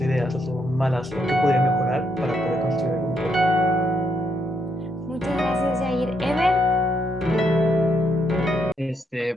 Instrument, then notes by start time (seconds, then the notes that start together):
harp
Already playing: G1 E3 B3 G4 G5 B5
1.11 A1
1.15 F#3
1.20 C4
1.24 F#4
1.28 F#5
2.17 A1
2.21 F#3
2.25 C4
2.29 F#4
2.34 E5
3.16 A1
3.20 F#3
3.25 C4
3.29 F#4
3.34 F#5
5.21 B1 F#3
5.30 B3
5.34 F#4
5.38 D#5
6.20 B1
6.24 F#3
6.29 B3
6.33 F#4
6.37 F#5
7.21 C2
7.25 E3
7.30 A3 A4
7.38 E5
8.29 B1
8.34 F#3
8.38 B3
8.42 F#4
8.47 D#5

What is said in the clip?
ideas o son malas o qué podría mejorar para poder construir algo mejor. Muchas gracias, Jair. Ebert. Este,